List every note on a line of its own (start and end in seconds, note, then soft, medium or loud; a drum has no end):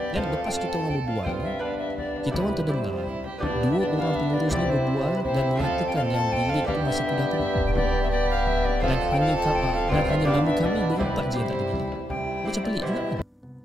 0.00 0.13 G2 medium
0.00 0.15 B3 medium
0.00 0.12 D4 soft
0.00 0.18 G4 medium
0.00 0.12 B4 soft
0.00 0.14 D5 medium
0.00 frame drum soft
0.14 0.96 F2 medium
0.14 1.20 A3 soft
0.14 0.52 C4 medium
0.14 1.21 F4 soft
0.14 0.52 A4 medium
0.14 1.21 C5 soft
0.14 0.42 F5 medium
0.14 frame drum medium
0.18 0.94 F2 soft
0.44 0.53 G5 medium
0.52 0.98 C4 medium
0.52 1.23 A4 medium
0.52 0.71 F5 medium
0.69 0.88 A5 medium
0.89 0.95 G5 loud
0.89 frame drum soft
1.07 1.24 F5 medium
1.07 frame drum soft
1.23 2.30 G2 medium
1.23 2.30 G2 soft
1.23 1.58 C4 medium
1.23 1.59 F4 soft
1.23 1.62 F4 medium
1.23 1.59 C5 soft
1.23 1.31 G5 medium
1.23 frame drum medium
1.43 1.63 E5 medium
1.59 1.96 B3 medium
1.59 2.30 D4 soft
1.59 1.96 D4 medium
1.59 2.31 B4 soft
1.59 1.78 F5 medium
1.78 1.96 E5 medium
1.97 2.33 B3 medium
1.97 2.35 D4 medium
1.97 2.24 D5 medium
1.97 frame drum soft
2.16 frame drum soft
2.25 2.29 B4 medium
2.30 3.21 C3 soft
2.30 3.23 C3 medium
2.30 2.70 G3 soft
2.30 2.67 E4 soft
2.30 2.70 E4 medium
2.30 2.67 G4 soft
2.30 2.72 B4 medium
2.30 frame drum medium
2.68 3.24 G3 soft
2.68 3.39 E4 soft
2.68 2.78 E4 medium
2.68 3.39 G4 soft
2.68 2.75 D5 medium
2.74 3.07 C5 medium
2.97 3.05 F4 medium
3.05 3.24 E4 medium
3.05 frame drum soft
3.24 3.43 G4 medium
3.24 frame drum medium
3.38 4.47 G2 medium
3.38 4.46 B3 soft
3.38 4.47 D4 soft
3.38 4.47 G4 medium
3.43 4.54 G2 medium
3.43 3.77 B3 medium
3.43 3.77 D4 medium
3.43 3.69 D5 loud
3.43 frame drum medium
3.71 3.79 E5 loud
3.80 4.51 B3 medium
3.80 4.52 D4 medium
3.80 3.86 D5 loud
3.98 4.17 F5 loud
4.15 4.35 E5 medium
4.15 frame drum soft
4.34 4.51 D5 loud
4.34 frame drum soft
4.48 5.56 C3 medium
4.48 5.54 C4 medium
4.48 5.22 C4 medium
4.48 5.55 E4 soft
4.48 5.23 E4 medium
4.48 5.56 G4 soft
4.48 4.71 D5 loud
4.48 frame drum medium
4.52 5.59 C3 medium
4.70 5.15 C5 medium
5.16 5.20 B4 medium
5.24 5.59 C4 medium
5.24 5.59 E4 medium
5.24 5.51 C5 loud
5.24 frame drum medium
5.43 frame drum medium
5.52 6.62 C4 medium
5.52 5.62 E5 medium
5.57 6.64 F2 medium
5.57 6.69 F2 medium
5.57 5.95 C4 medium
5.57 6.63 F4 soft
5.57 6.64 A4 soft
5.57 5.95 A4 medium
5.57 5.86 F5 loud
5.57 frame drum medium
5.87 5.95 G5 loud
5.96 6.66 C4 medium
5.96 6.66 A4 medium
5.96 6.02 F5 loud
6.14 6.34 A5 loud
6.32 6.51 G5 loud
6.32 frame drum medium
6.49 6.67 F5 loud
6.49 frame drum medium
6.64 8.85 G2 medium
6.64 8.79 G2 medium
6.64 8.78 B3 medium
6.64 7.73 B3 medium
6.64 8.79 D4 medium
6.64 8.79 G4 medium
6.64 7.73 G4 medium
6.64 6.73 F5 loud
6.64 frame drum medium
6.85 7.29 E5 loud
7.31 7.38 D5 loud
7.39 7.66 E5 loud
7.39 frame drum soft
7.58 frame drum medium
7.66 7.71 G5 loud
7.75 8.11 B3 medium
7.75 8.10 G4 medium
7.75 8.02 D5 loud
7.75 frame drum medium
8.03 8.10 E5 loud
8.11 8.85 B3 medium
8.11 8.82 G4 medium
8.11 8.29 D5 loud
8.30 8.48 F5 loud
8.47 8.67 E5 loud
8.47 frame drum medium
8.65 8.83 D5 loud
8.65 frame drum medium
8.80 9.90 F2 medium
8.80 9.87 F2 medium
8.80 9.86 C4 medium
8.80 9.19 C4 medium
8.80 9.87 F4 medium
8.80 9.88 A4 medium
8.80 9.18 A4 medium
8.80 8.89 F5 loud
8.80 frame drum medium
9.11 9.20 G5 loud
9.18 9.90 C4 medium
9.18 9.89 A4 medium
9.18 9.36 F5 loud
9.37 9.57 A5 loud
9.55 9.73 G5 loud
9.55 frame drum soft
9.74 9.93 F5 loud
9.74 frame drum medium
9.88 10.25 G2 medium
9.88 10.24 G2 medium
9.88 10.24 C4 medium
9.88 10.29 C4 medium
9.88 10.25 F4 medium
9.88 10.28 F4 medium
9.88 10.25 G4 medium
9.92 10.08 G5 loud
9.92 frame drum medium
10.09 10.15 E5 loud
10.24 10.65 G2 medium
10.24 10.60 G2 medium
10.24 10.96 B3 medium
10.24 10.63 B3 medium
10.24 10.97 D4 medium
10.24 10.62 D4 medium
10.24 10.97 G4 medium
10.24 10.44 F5 loud
10.45 10.62 E5 loud
10.62 10.99 B2 medium
10.62 10.97 B2 medium
10.62 10.99 B3 medium
10.62 11.01 D4 medium
10.62 10.90 D5 loud
10.62 10.67 E5 loud
10.62 frame drum medium
10.82 frame drum medium
10.90 10.98 B4 medium
10.97 11.90 C3 medium
10.97 11.88 C3 medium
10.97 11.36 G3 medium
10.97 11.32 C4 medium
10.97 11.33 E4 soft
10.97 11.37 E4 medium
10.97 11.35 G4 medium
10.97 11.04 C5 loud
10.97 frame drum medium
11.03 11.37 B4 loud
11.33 12.06 C4 medium
11.33 12.07 E4 medium
11.33 11.91 E4 medium
11.33 12.07 G4 medium
11.33 11.73 C5 medium
11.37 11.91 G3 medium
11.73 frame drum medium
11.92 frame drum medium
12.09 12.84 C3 medium
12.09 12.78 C3 soft
12.09 12.78 G3 medium
12.09 12.78 E4 medium
12.09 12.66 G5 medium
12.09 frame drum medium
12.45 12.78 C4 soft
12.45 12.78 E4 soft
12.45 12.79 G4 soft
12.64 12.85 D5 medium
12.64 frame drum soft
12.81 13.14 B2 medium
12.81 13.18 B2 medium
12.81 13.20 G3 medium
12.81 13.16 E4 medium
12.81 13.15 E4 soft
12.81 13.15 G4 soft
12.81 13.14 C5 soft
12.81 13.20 E5 medium
13.01 frame drum soft
13.17 13.22 A2 soft
13.17 13.22 A3 soft
13.17 13.22 E4 medium
13.17 13.22 C5 medium